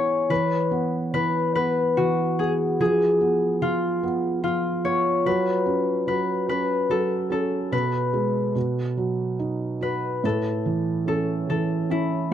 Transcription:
Already playing: E3 B3 E4 G#4 C#5 G#5
0.30 E3 B4
0.71 B3
1.14 E3 B4
1.55 B3 B4
1.97 E3 F#4
2.39 B3 G#4
2.80 F3 G#4
3.21 B3
3.62 F3 F4
4.03 B3
4.43 F3 F4
4.84 B3 C#5
5.26 F#3 B4
5.66 C#4
6.07 F#3 B4
6.49 C#4 B4
6.90 F#3 A4
7.30 C#4 A4
7.72 B2 B4
8.13 G#3
8.55 B2
8.97 F#3
9.39 D#4
9.81 F#4 B4
10.24 A2 A4
10.66 E3
11.07 C#4 A4
11.49 E3 A4
11.90 C#4 E4

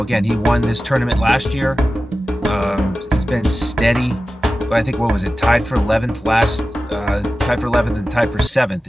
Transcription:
0.12 high conga
0.29 cowbell, djembe slap, djembe tone
0.45 bombo rim, bombo low, cowbell, djembe slap, djembe bass, low conga, shekere
0.62 bombo rim, cowbell, high conga, djembe tone
0.79 djembe slap
0.96 cowbell, djembe slap, djembe tone
1.12 bombo rim, bombo low, high conga, low conga, djembe bass, shekere
1.29 cowbell, djembe slap, djembe tone
1.45 cowbell, djembe slap, djembe bass, shekere
1.62 bombo rim, high conga, djembe tone
1.78 bombo rim, bombo low, cowbell, djembe slap, djembe tone, low conga, djembe bass
1.95 bombo rim, djembe tone
2.12 high conga
2.28 cowbell, djembe slap, djembe tone
2.45 bombo rim, bombo low, cowbell, high conga, djembe tone, low conga, djembe bass, shekere
2.61 bombo rim, cowbell, djembe slap, high conga, shekere
2.78 djembe slap, djembe tone
2.95 bombo rim, cowbell
3.11 bombo rim, bombo low, djembe tone, high conga, low conga, shekere
3.28 cowbell, djembe slap, djembe tone
3.44 bombo rim, cowbell, djembe tone, djembe bass, shekere
3.61 djembe tone, high conga, djembe bass
3.77 bombo rim, bombo low, cowbell, djembe bass, low conga
3.94 bombo rim, djembe slap, djembe bass
4.10 djembe slap, high conga
4.27 djembe slap, shekere
4.43 bombo rim, bombo low, cowbell, djembe slap, djembe bass, shekere
4.60 bombo rim, cowbell, djembe tone
4.77 djembe tone
4.93 cowbell, djembe tone
5.10 bombo rim, bombo low, djembe tone
5.26 cowbell, djembe tone
5.43 bombo rim, cowbell, djembe slap, djembe bass, shekere
5.59 djembe tone
5.76 bombo low, cowbell, djembe slap, djembe tone
5.92 djembe tone
6.09 bombo rim, djembe slap, djembe tone
6.25 bombo rim, cowbell, djembe slap, djembe tone
6.42 bombo rim, bombo low, cowbell, djembe slap, djembe bass, shekere
6.59 bombo rim, cowbell, djembe tone
6.75 djembe slap, djembe tone
6.91 cowbell, djembe tone
7.08 bombo rim, bombo low, djembe tone
7.24 cowbell, djembe slap, djembe tone
7.40 bombo rim, cowbell, djembe slap, djembe bass, shekere
7.57 djembe tone
7.74 bombo rim, bombo low, cowbell, djembe slap, djembe tone
7.90 djembe tone
8.06 bombo rim, djembe tone
8.23 bombo rim, cowbell, djembe slap, djembe tone
8.39 bombo rim, bombo low, cowbell, djembe bass, low conga, shekere

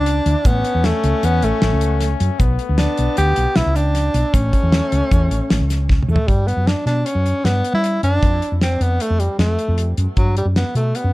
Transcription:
Already playing: C#2 D4
0.06 closed hi-hat, shaker
0.26 D2, closed hi-hat
0.45 A1 B3 C#4, kick, closed hi-hat, shaker
0.64 closed hi-hat
0.75 E2
0.84 A3, snare, closed hi-hat
1.04 C#2, closed hi-hat
1.23 E2 B3, closed hi-hat, shaker
1.42 A1 A3, closed hi-hat
1.62 A1, snare, closed hi-hat
1.72 C#2
1.81 closed hi-hat, shaker
2.00 snare, closed hi-hat, shaker
2.20 F#2, closed hi-hat
2.39 B1 B3, kick, closed hi-hat, shaker
2.59 closed hi-hat
2.69 D2
2.78 D4, snare, closed hi-hat
2.97 B1, closed hi-hat
3.17 D2 G4, closed hi-hat, shaker
3.36 B1, closed hi-hat
3.56 B1 E4, snare, closed hi-hat
3.66 C#2
3.76 D4, closed hi-hat, shaker
3.95 snare, closed hi-hat, shaker
4.14 B1, closed hi-hat
4.34 A1 A3 C#4, kick, closed hi-hat, shaker
4.53 kick, closed hi-hat, shaker
4.63 E2
4.72 snare, closed hi-hat
4.92 C#2, closed hi-hat, shaker
5.11 E2, kick, closed hi-hat, shaker
5.31 A1, closed hi-hat, shaker
5.50 A1, snare, closed hi-hat
5.60 C#2
5.70 snare, closed hi-hat, shaker
5.90 kick, snare
6.03 mid tom
6.08 E2 A3, shaker
6.16 floor tom
6.28 G2 G3, kick, closed hi-hat
6.47 B3, closed hi-hat
6.57 F#2
6.67 D4, snare, closed hi-hat
6.86 B2 D4, snare, closed hi-hat
7.06 C#4, closed hi-hat
7.15 F#2
7.26 closed hi-hat
7.45 G2 B3, snare, closed hi-hat
7.65 closed hi-hat
7.74 G3 E4
7.84 closed hi-hat
8.03 F#2 D4, closed hi-hat
8.23 F2, kick, closed hi-hat
8.42 closed hi-hat
8.52 F2
8.61 C4, snare, closed hi-hat
8.81 F2 B3, closed hi-hat
9.00 A3, closed hi-hat
9.10 F2
9.20 G3, closed hi-hat
9.39 F2 A3, snare, closed hi-hat
9.59 closed hi-hat
9.68 F2
9.78 closed hi-hat
9.97 F#2, closed hi-hat
10.17 G2 F#3, kick, closed hi-hat
10.37 G3, closed hi-hat
10.45 F#2
10.56 B3, snare, closed hi-hat
10.75 B2 A3, closed hi-hat
10.95 B3, closed hi-hat
11.04 F#2

